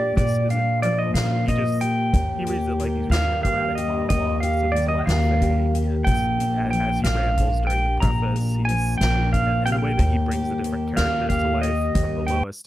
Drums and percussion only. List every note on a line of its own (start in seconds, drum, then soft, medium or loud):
0.17 kick medium
0.17 closed hi-hat medium
0.50 closed hi-hat soft
0.83 closed hi-hat soft
1.15 snare medium
1.15 closed hi-hat medium
1.48 kick medium
1.48 closed hi-hat soft
1.81 closed hi-hat soft
2.13 kick medium
2.13 closed hi-hat medium
2.46 closed hi-hat soft
2.79 closed hi-hat soft
3.12 snare medium
3.12 closed hi-hat medium
3.45 kick medium
3.45 closed hi-hat soft
3.77 closed hi-hat medium
4.10 kick medium
4.10 closed hi-hat medium
4.43 closed hi-hat soft
4.76 closed hi-hat soft
5.09 snare medium
5.09 closed hi-hat medium
5.42 kick medium
5.42 closed hi-hat soft
5.75 closed hi-hat soft
6.07 kick medium
6.07 closed hi-hat medium
6.40 closed hi-hat soft
6.73 closed hi-hat soft
7.04 snare medium
7.04 closed hi-hat medium
7.37 kick medium
7.37 closed hi-hat soft
7.70 closed hi-hat soft
8.02 kick medium
8.02 closed hi-hat medium
8.36 closed hi-hat soft
8.69 closed hi-hat soft
9.01 snare medium
9.01 closed hi-hat medium
9.34 kick medium
9.34 closed hi-hat soft
9.66 closed hi-hat soft
9.99 kick medium
9.99 closed hi-hat medium
10.31 closed hi-hat soft
10.64 closed hi-hat medium
10.97 snare medium
10.97 closed hi-hat medium
11.30 kick medium
11.30 closed hi-hat soft
11.63 closed hi-hat soft
11.95 kick medium
11.95 closed hi-hat medium
12.28 closed hi-hat soft